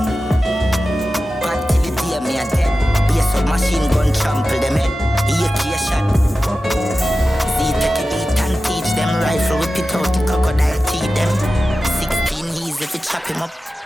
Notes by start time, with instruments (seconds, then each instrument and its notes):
0.06 upright bass B1, nylon-string guitar B2 A3 D4 F#4, cavaquinho D4 A4 B4 D5, soprano saxophone F#5, pandeiro, tamborim, maracas, surdo
0.21 cavaquinho A4 B4 D5, pandeiro, maracas
0.33 muted cavaquinho stroke, pandeiro, tamborim
0.43 nylon-string guitar A3 D4, cavaquinho B4 D5, soprano saxophone E5, pandeiro, maracas, surdo
0.47 nylon-string guitar F#4, cavaquinho A4
0.60 upright bass F#2, nylon-string guitar F#2, cavaquinho D4 A4 B4 D5, pandeiro, maracas, surdo
0.74 cavaquinho A4 B4 D5, pandeiro, tamborim, maracas
0.86 nylon-string guitar A3 D4 F#4, soprano saxophone D#5, pandeiro
0.99 upright bass B1, cavaquinho A4 B4 D5, pandeiro, maracas, surdo
1.15 upright bass C2, nylon-string guitar C3 G#3 D#4 F#4, cavaquinho D#4 G#4 C5 F#5, pandeiro, tamborim, maracas, surdo
1.29 cavaquinho G#4 C5 F#5, pandeiro, maracas
1.41 nylon-string guitar G#3 D#4 F#4, soprano saxophone C5, muted cavaquinho stroke, pandeiro, maracas, surdo
1.53 upright bass D#2, cavaquinho G#4 C5 F#5, pandeiro, tamborim, maracas, surdo
1.70 upright bass C2, nylon-string guitar C3, pandeiro, tamborim, maracas, surdo
1.84 nylon-string guitar G#3 D#4 F#4, pandeiro, maracas
1.95 cavaquinho D#4 G#4 C5 F#5, pandeiro, tamborim, maracas, surdo
2.08 cavaquinho G#4 C5 F#5, pandeiro, maracas
2.25 upright bass C#2, nylon-string guitar C#3 B3 F4 G#4, cavaquinho F4 B4 C#5 F5, soprano saxophone C#5, pandeiro, tamborim, maracas, surdo
2.39 cavaquinho B4 C#5 F5, pandeiro, maracas
2.51 nylon-string guitar B3 F4 G#4, muted cavaquinho stroke, pandeiro, tamborim, maracas
2.63 nylon-string guitar B3 F4 G#4, cavaquinho B4 C#5 F5, soprano saxophone F5, pandeiro, maracas, surdo
2.78 upright bass G#1, nylon-string guitar G#2, cavaquinho F4 B4 C#5 F5, pandeiro, maracas, surdo
2.94 nylon-string guitar B3 F4 G#4, cavaquinho B4 C#5 F5, pandeiro, tamborim, maracas
3.06 soprano saxophone F#5, pandeiro
3.17 upright bass F2, cavaquinho B4 C#5 F5, pandeiro, maracas, surdo
3.33 upright bass F#2, nylon-string guitar F#3 C#4 E4 A4, cavaquinho E4 A4 C#5 F#5, pandeiro, tamborim, maracas, surdo
3.48 cavaquinho A4 C#5 F#5, pandeiro, maracas
3.59 soprano saxophone C#5, muted cavaquinho stroke, pandeiro, maracas, surdo
3.72 upright bass C#2, cavaquinho A4 C#5 F#5, soprano saxophone D5, pandeiro, tamborim, maracas, surdo
3.90 upright bass G#2, nylon-string guitar C#3 C#4 E4 A4, soprano saxophone C#5, pandeiro, tamborim, maracas, surdo
4.04 pandeiro, maracas
4.14 cavaquinho E4 A4 C#5 F#5, pandeiro, tamborim, maracas
4.27 cavaquinho A4 C#5 F#5, pandeiro, maracas
4.42 upright bass C#2, nylon-string guitar C#3 C#4 F4 G#4, cavaquinho F4 G#4 C#5 F5, soprano saxophone C#5, pandeiro, tamborim, maracas, surdo
4.57 cavaquinho G#4 C#5 F5, pandeiro, maracas
4.69 muted cavaquinho stroke, pandeiro, tamborim
4.81 nylon-string guitar C#4 F4 G#4, cavaquinho G#4 C#5 F5, soprano saxophone F5, pandeiro, maracas, surdo
4.99 upright bass G#1, nylon-string guitar G#2, cavaquinho F4 G#4 C#5 F5, pandeiro, maracas, surdo
5.12 cavaquinho G#4 C#5 F5, pandeiro, tamborim, maracas
5.26 nylon-string guitar C#4 F4 G#4, pandeiro, maracas
5.37 upright bass G#1, cavaquinho G#4 C#5 F5, pandeiro, maracas, surdo
5.41 soprano saxophone G#5
5.53 upright bass C#2, nylon-string guitar C#3 C#4 F4 G#4, cavaquinho F4 G#4 C#5 F5, pandeiro, tamborim, maracas, surdo
5.67 cavaquinho G#4 C#5 F5, pandeiro, maracas
5.79 nylon-string guitar C#4 F4 G#4, muted cavaquinho stroke, pandeiro, maracas, surdo
5.91 upright bass G#1, cavaquinho G#4 C#5 F5, pandeiro, tamborim, maracas, surdo
6.09 upright bass C#2, nylon-string guitar G#2, pandeiro, tamborim, maracas, surdo
6.23 nylon-string guitar C#4 F4 G#4, pandeiro, maracas
6.34 cavaquinho F4 G#4 C#5 F5, pandeiro, tamborim, maracas
6.47 cavaquinho G#4 C#5 F5, pandeiro, maracas
6.62 upright bass F#2, nylon-string guitar F#3 C#4 E4 A4, cavaquinho E4 A4 C#5 F#5, soprano saxophone C#5, pandeiro, tamborim, maracas, surdo
6.76 cavaquinho A4 C#5 F#5, pandeiro, maracas
6.89 muted cavaquinho stroke, pandeiro, tamborim
7.00 nylon-string guitar C#4 E4 A4, cavaquinho A4 C#5 F#5, soprano saxophone E5, pandeiro, maracas, surdo
7.17 upright bass C#2, nylon-string guitar C#3, cavaquinho E4 A4 C#5 F#5, pandeiro, maracas, surdo
7.32 cavaquinho A4 C#5 F#5, pandeiro, tamborim, maracas
7.43 nylon-string guitar C#4 E4 A4, soprano saxophone F#5, pandeiro, maracas
7.56 upright bass A1, cavaquinho A4 C#5 F#5, pandeiro, maracas, surdo
7.71 upright bass D2, nylon-string guitar D3 C#4 F#4 A4, cavaquinho D4 A4 C#5 F#5, soprano saxophone E5, pandeiro, tamborim, maracas, surdo
7.87 cavaquinho A4 C#5 F#5, pandeiro, maracas
7.99 nylon-string guitar C#4 F#4 A4, soprano saxophone D5, muted cavaquinho stroke, pandeiro, maracas, surdo
8.10 upright bass A1, cavaquinho A4 F#5, pandeiro, tamborim, maracas, surdo
8.28 upright bass B1, nylon-string guitar A2, pandeiro, tamborim, maracas, surdo
8.43 nylon-string guitar C#4 F#4 A4, pandeiro, maracas
8.52 cavaquinho D4 A4 C#5 F#5, pandeiro, tamborim, maracas
8.65 cavaquinho A4 C#5 F#5, pandeiro, maracas
8.82 upright bass A1, nylon-string guitar A2 F#3 C#4 E4, cavaquinho F#4 A4 C#5 E5, soprano saxophone F#5, pandeiro, tamborim, maracas, surdo
8.96 cavaquinho A4 C#5 E5, pandeiro, maracas
9.08 pandeiro, tamborim, maracas
9.20 nylon-string guitar F#3 C#4 E4, cavaquinho A4 C#5 E5, soprano saxophone E5, pandeiro, maracas, surdo
9.36 upright bass E2, nylon-string guitar E3, cavaquinho F#4 A4 C#5 E5, pandeiro, maracas, surdo
9.50 cavaquinho A4 C#5 E5, pandeiro, tamborim, maracas
9.62 nylon-string guitar F#3 C#4 E4, soprano saxophone C#5, pandeiro, maracas
9.73 upright bass C#2, cavaquinho A4 C#5 E5, pandeiro, maracas, surdo
9.90 upright bass F#1, nylon-string guitar F#3 C#4 E4 A4, cavaquinho E4 A4 C#5 F#5, pandeiro, tamborim, maracas, surdo
10.05 cavaquinho A4 C#5 F#5, pandeiro, maracas
10.16 nylon-string guitar C#4 E4 A4, soprano saxophone A4, muted cavaquinho stroke, pandeiro, surdo
10.29 upright bass C#2, cavaquinho A4 C#5 F#5, pandeiro, tamborim, maracas, surdo
10.45 upright bass G1, nylon-string guitar C#3, pandeiro, tamborim, maracas, surdo
10.60 nylon-string guitar C#4 E4 A4, pandeiro, maracas
10.71 cavaquinho E4 A4 C#5 F#5, pandeiro, tamborim, maracas
10.84 cavaquinho A4 C#5 F#5, pandeiro, maracas
10.99 upright bass G#1, nylon-string guitar G#2 F#3 C4 D#4, cavaquinho F#4 G#4 C5 D#5, soprano saxophone C5, pandeiro, tamborim, maracas, surdo
11.14 cavaquinho G#4 C5 D#5, pandeiro, maracas
11.26 muted cavaquinho stroke, pandeiro, tamborim, maracas
11.39 nylon-string guitar F#3 C4 D#4, cavaquinho G#4 C5 D#5, soprano saxophone D#5, pandeiro, maracas, surdo
11.55 upright bass D#2, nylon-string guitar D#3, cavaquinho F#4 G#4 C5 D#5, pandeiro, maracas, surdo
11.69 cavaquinho G#4 C5 D#5, pandeiro, tamborim, maracas
11.81 nylon-string guitar F#3 C4 D#4, soprano saxophone F5, pandeiro
11.94 upright bass C2, cavaquinho G#4 C5 D#5, pandeiro, maracas, surdo
12.10 upright bass C#2, nylon-string guitar C#3 G#3 B3 F4, cavaquinho F4 B4 C#5, soprano saxophone F5, pandeiro, tamborim, maracas, surdo
12.24 cavaquinho B4 C#5 F5, pandeiro, maracas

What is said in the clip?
Bad till the day me a dead. Be a submachine gun trample them head. AK shot. Z take a beat and teach them rifle whip it out the crocodile teeth them. 16 easy if you chop him up.